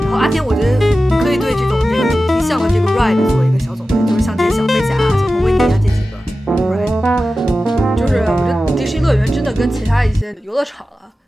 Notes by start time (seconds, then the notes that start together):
Already playing: G4
0.01 A1, ride
0.20 A3 C4 D#4 G4 A4
0.31 G1, hi-hat pedal, ride
0.50 C4 D4 D#4 F#4 G#4, muted upright bass stroke, kick, ride
0.61 G#1, ride
0.81 G#4
0.91 C2 F#4, hi-hat pedal, ride
1.09 E4, ride
1.20 A#1 A#3 C4 D4 F4 A4, ride
1.24 F4
1.40 A4, snare
1.50 C2 G4, hi-hat pedal, ride
1.70 A4, ride
1.80 D2 A#4, ride
1.94 C5
1.98 A#3 C4 D4 F4 A4
2.03 A#4
2.09 E2 A4, hi-hat pedal, ride
2.29 E4, ride
2.39 F2 D#4, ride
2.58 E4, snare, ride
2.68 G2 F4, hi-hat pedal, ride
2.86 G4, ride
2.99 A2 A4
3.17 G3 C4 D#4 F4 A4
3.28 C3, hi-hat pedal, ride
3.59 A#2, ride
3.89 A2 A#3 C4 D4 F4 A4, hi-hat pedal, ride
4.08 snare, ride
4.19 F2, ride
4.39 F4
4.50 D2 A4, hi-hat pedal, ride
4.68 C5
4.79 C2 A#4, ride
4.90 snare
4.99 A4, snare
5.09 G1 G4, hi-hat pedal, ride
5.27 F4, muted upright bass stroke, ride
5.39 E1 F#4
5.59 G#3 B3 D4 E4 F#4, snare
5.68 G#1, snare, hi-hat pedal
5.87 kick, crash
5.98 A1
6.27 C#2, hi-hat pedal, ride
6.47 F3 A3 B3 C#4 E4 F#4
6.57 F#2 F#3, ride
6.76 G#3
6.87 E2 A3, hi-hat pedal, ride
7.03 B3, ride
7.17 D#2 A#3, ride
7.36 C#3 G#3 A#3 C#4 F4 F#4, snare
7.46 A#2 F3, hi-hat pedal, ride
7.65 A#3, snare, ride
7.76 G#2 G#3 A#3 C4 D#4 F4, ride
7.96 A#3, kick
8.07 F#2 G#3, hi-hat pedal, ride
8.17 D#2
8.26 C2 F3, ride
8.37 F2, ride
8.66 C#2 G#3 C4 C#4 D#4 F4, hi-hat pedal, ride
8.86 ride
8.96 C2
9.26 A#1 G#3 C4 C#4 D#4 F4, hi-hat pedal, ride
9.45 ride
9.56 A1 A3 B3 C4 E4 G4, ride
9.75 snare
9.85 G1, hi-hat pedal, ride
10.04 kick
10.14 G#1, ride